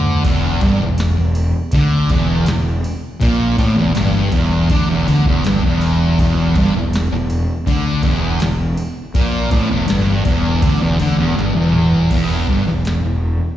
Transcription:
Already playing: D2 D3
0.06 floor tom
0.24 E1 E2, kick, crash
0.61 G1 G2, kick, crash
0.82 E1 E2
0.98 snare, crash
1.18 E1 E2
1.35 crash
1.72 D2 D3, kick, crash
2.09 E1 E2, kick, snare, crash
2.46 E1 E2, snare, crash
2.84 crash
3.21 A#1 A#2, kick, crash
3.58 A1 A2, kick, crash
3.76 E1 E2, snare
3.94 G1 G2, snare, crash
4.32 E1 E2, kick, crash
4.69 D2 D3, kick, crash
4.89 E1 E2
5.08 D2 D3, crash
5.26 E1 E2, kick
5.44 G1 G2, snare, crash
5.63 E1 E2, kick
5.81 crash
6.18 E1 E2, kick, crash
6.55 G1 G2, kick, crash
6.75 E1 E2
6.93 snare, crash
7.12 E1 E2
7.30 crash
7.67 D2 D3, kick, crash
8.03 E1 E2, kick, crash
8.40 E1 E2, snare, crash
8.77 crash
9.15 A#1 A#2, kick, crash
9.51 A1 A2, kick, crash
9.70 E1 E2
9.87 G1 G2, snare, crash
10.24 E1 E2, kick, crash
10.62 D2 D3, kick, crash
10.80 E1 E2
10.98 D2 D3, crash
11.18 E1 E2
11.36 G1 G2, snare
11.55 E1 E2
11.73 mid tom
11.92 floor tom
12.11 E1 E2, kick, open hi-hat, crash
12.47 G1 G2, kick
12.67 E1 E2
12.85 snare, open hi-hat
13.05 E1 E2

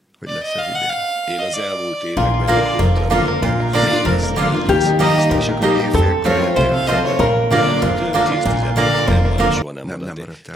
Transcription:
0.27 D5
0.43 D#5
0.58 F5
0.75 F#5
0.89 F5
1.39 D#5
1.53 D5
2.17 A#1 A#2 A#3 F4
2.34 F4
2.47 D3 A#3 D4 F4 A#4 D5 A#5
2.65 F4
2.79 F1 F2 A#3 A#4
2.97 F3
3.10 D3 A#3 D4 F4 D5 A#5
3.28 A#4
3.42 A#1 A#2 F4
3.60 A#3
3.73 D3 A#3 D4 F4 D5 A#5
3.90 D4 F4
4.05 F1 F2 A#4
4.23 A#3
4.36 D3 A#3 D4 F4 D5 A#5
4.53 A#3 D4 F4
4.68 D#2 D#3 A#3 G4
4.86 D#4
4.99 G3 A#3 D#4 G4 D#5 A#5
5.18 D#4
5.31 A#1 A#2 G4 A#4
5.49 A#3
5.62 G3 A#3 D#4 G4 D#5 A#5
5.79 D#4 G4
5.93 F2 C4 A4
6.24 F3 A3 C4 F4 C5 C#5 A5
6.42 F4
6.55 C2 C3 F4 C5
6.73 C4 F5
6.87 F3 A3 C4 F4 C5 D#5 A5
7.04 F4 C#5
7.19 A#1 A#2 A#3 A#4
7.50 D3 A#3 D4 F4 D5 A#5
7.68 D4
7.82 F1 F2 F4 A#4
8.00 A#3
8.13 D3 A#3 D4 F4 D5 A#5
8.32 F4
8.45 A#1 A#2 A#3
8.63 F4
8.76 D3 A#3 D4 F4 D5 A#5
8.94 A#4
9.08 F1 F2 F4 A#4
9.25 A#3
9.38 D3 A#3 D4 F4 A#4 D5 A#5
9.57 F4

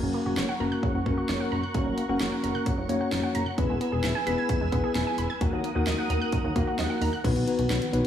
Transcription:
Already playing: A#3 C#4 F#4 A#4 F#5 C#6
0.03 F#1 F#3
0.14 A#3
0.26 F#1 F#4
0.37 F#1 C#5, snare
0.49 F#5
0.60 F#1 A#3 C#4 F#4 A#4 A#5
0.72 F#6
0.83 C#3, kick
0.95 F#1 F#3
1.06 F#1 A#3 C#4 F#4 A#4, kick
1.18 F#4
1.29 F#1 C#5, snare
1.40 F#5
1.52 F#1 A#5
1.63 F#6
1.75 F#1 C#3 A#3 C#4 F#4 A#4, kick, closed hi-hat
1.86 F#1 F#3
1.98 A#3, closed hi-hat
2.09 F#1 A#3 C#4 F#4 A#4
2.20 F#1 C#5, snare, closed hi-hat
2.32 F#5
2.44 F#1 A#5, closed hi-hat
2.55 F#6
2.66 C#3, kick, closed hi-hat
2.78 F#1 F#3
2.89 F#1 A#3 C#4 F#4 C#5, closed hi-hat
3.01 F#4
3.12 F#1 C#5, snare, closed hi-hat
3.23 F#5
3.35 F#1 A#5, closed hi-hat
3.46 F#6
3.58 E1 E3 B3 E4 G#4 B4 G#5 E6, kick, closed hi-hat
3.69 E1 G#3
3.81 B3, closed hi-hat
3.92 E1 G#4
4.04 E1 E5, snare, closed hi-hat
4.15 G#5
4.27 E1 B3 E4 G#4 B4 B5, closed hi-hat
4.38 G#6
4.49 E3, kick, closed hi-hat
4.61 E1 G#3
4.72 E1 B3 E4 G#4 B4, kick, closed hi-hat
4.84 G#4
4.95 E1 E5, snare, closed hi-hat
5.07 G#5
5.18 E1 B5, closed hi-hat
5.30 G#6
5.41 D#2 D#3 A#3 D#4 F#4 A#4 F#5 D#6, kick, closed hi-hat
5.53 D#2 F#3
5.64 A#3, closed hi-hat
5.75 D#2 A#3 D#4 F#4 A#4
5.87 D#2 D#5, snare, closed hi-hat
5.98 F#5
6.10 D#2 A#5, closed hi-hat
6.21 F#6
6.32 D#3, kick, closed hi-hat
6.44 D#2 F#3
6.56 D#2 A#3 D#4 F#4 A#4, kick, closed hi-hat
6.67 F#4
6.79 D#2 D#5, snare, closed hi-hat
6.90 F#5
7.01 D#2 A#5, open hi-hat
7.13 F#6
7.24 B1 D#3 B3 D#4 F#4 B4, kick, closed hi-hat, crash
7.36 B1, closed hi-hat
7.47 B3 D#4 F#4 B4, closed hi-hat
7.59 B1, closed hi-hat
7.70 B1, snare, closed hi-hat
7.82 closed hi-hat
7.93 B1 B3 D#4 F#4 B4, closed hi-hat

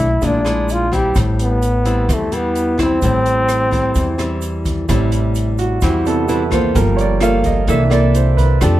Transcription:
Already playing: B1 B2 E4
0.22 A#1 A#2 G#3 D4 E4, kick, closed hi-hat, shaker
0.45 G#3 D4 E4, cross-stick, closed hi-hat, shaker
0.69 F4, closed hi-hat, shaker
0.92 G3 C4 E4 G4, kick, closed hi-hat, shaker
1.15 A1 A2, kick, cross-stick, closed hi-hat, shaker
1.39 B3, closed hi-hat, shaker
1.62 closed hi-hat, shaker
1.85 G3 C4 E4, closed hi-hat, shaker
2.09 E2 E3, kick, cross-stick, closed hi-hat, shaker
2.14 A3
2.32 G3 B3 E4, closed hi-hat, shaker
2.55 closed hi-hat, shaker
2.78 G3 C4 E4, kick, cross-stick, closed hi-hat, shaker
2.83 C4
3.02 A1 A2 G3 C4 E4, kick, closed hi-hat, shaker
3.26 closed hi-hat, shaker
3.49 cross-stick, closed hi-hat, shaker
3.71 G3 C4 E4, kick, closed hi-hat, shaker
3.95 E2 E3, kick, closed hi-hat, shaker
4.18 G3 C4 E4, cross-stick, closed hi-hat, shaker
4.41 closed hi-hat, shaker
4.65 kick, closed hi-hat, shaker
4.89 A1 A2 C3 G3 C4 E4, kick, cross-stick, closed hi-hat, shaker
5.12 closed hi-hat, shaker
5.35 closed hi-hat, shaker
5.58 F#4, closed hi-hat, shaker
5.81 E2 E3 G3 C4 E4 G4, kick, cross-stick, closed hi-hat, shaker
6.05 C3 G3 B3 A4, closed hi-hat, shaker
6.28 G3 C4 E4 B4, closed hi-hat, shaker
6.51 A#3 F4 A4 C5, kick, cross-stick, closed hi-hat, shaker
6.75 G1 F3 G3 A#3 A#4, kick, closed hi-hat, shaker
6.97 C#5, closed hi-hat, shaker
7.01 D5
7.20 A#3 F4 A4 F5, cross-stick, closed hi-hat, shaker
7.44 D#5, kick, closed hi-hat, shaker
7.67 C2 C3 E3 A#3 D4 E4 A4 E5, kick, closed hi-hat, shaker
7.90 A#3 E4 A4 D5, cross-stick, closed hi-hat, shaker
8.14 C5, closed hi-hat, shaker
8.37 B4, kick, closed hi-hat, shaker
8.61 F2 F3 A3 D4 G4 A4, kick, cross-stick, closed hi-hat, shaker

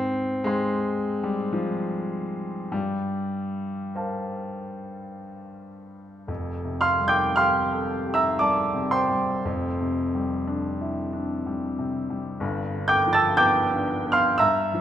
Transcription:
Already playing: G#2 C4
0.44 G#3 G#4 C5 G5 C6
1.23 G3
1.53 F3
2.72 G2 G3
3.95 A#4 C5 F5 A5
6.27 F1 F2
6.65 C3
6.81 F5 C6 F6
7.01 G3
7.08 G5 D6 G6
7.36 G4 F5 C6 F6
7.72 A4
8.07 G4
8.14 E5 A#5 E6
8.39 G3 D5 A5 D6
8.74 C3
8.91 C5 G5 C6
9.11 G3
9.45 F1 F2
9.81 C3
10.15 G3
10.48 D4
10.81 E4
11.13 D4
11.46 G3
11.79 C3
12.10 G3
12.40 G1 G2
12.74 D3
12.88 G5 D6 G6
13.07 F3
13.13 A5 E6 A6
13.37 B3 G5 D6 G6
13.71 D4
14.05 B3
14.12 F5 C6 F6
14.38 G2 E5 A#5 E6
14.74 F3

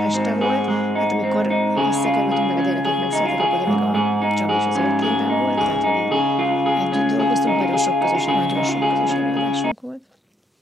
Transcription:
Already playing: G#2 G#3 D#4 G#4
0.14 C4
0.41 G#4
0.68 G#3
0.95 D#4
1.23 C4
1.50 D#4
1.77 C#3 G#4
2.04 F4
2.32 G#4
2.58 C#4
2.85 G#4
3.13 D#4
3.25 F4
3.40 G#4
3.67 G#2
3.94 G#2 G#4
4.22 D#4
4.49 G#4
4.75 C#4
5.02 G#4
5.30 D#4
5.57 G#4
5.84 D#4
6.11 C#3 G#4
6.38 F4
6.66 G#4
6.92 C#4
7.20 G#4
7.47 D#4
7.61 F4
7.73 G#4
8.01 D#4
8.15 F4
8.28 C#3 G#4
8.55 D#4
8.69 F4
8.82 G#4
9.09 C#4
9.37 G#4
9.64 D#4

